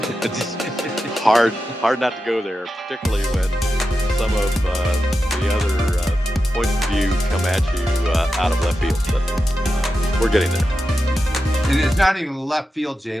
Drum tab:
CC |--------------------------------|--------------------------------|x-------------------------------|--------------------------------|
HH |x---x---x---x---x---x---x---x---|--------------------------------|x---x---x---o---x---x---x---xxxx|x---x---x---o---x---x---x---xxxx|
CP |--------------------------------|--------------------------------|----------------x---------------|----------------x-----x---------|
SD |o---o---o---o---o---o---o---o---|--------------------------------|--------------------------------|--------------------------------|
BD |--------------------------------|--------------------------------|o-----o-------------------------|o-----------o---------------o---|

CC |--------------------------------|--------------------------------|--------------------------------|--------------------------------|
HH |x---x---x---o---x---x---x---xxxx|x---x---x---o---x---x---x---xxxx|x---x---x---o---x---x---x---xxxx|x---x---x---o---x---x---x---xxx-|
CP |----------------x---------------|----------------x-----x---------|----------------x---------------|----------------x-----x---------|
SD |--------------------------------|--------------------------------|--------------------------------|--------------------------------|
BD |o-----o-------------------------|o-----------o-----------o---o---|o-----o-------------------------|o-----------o---------------o---|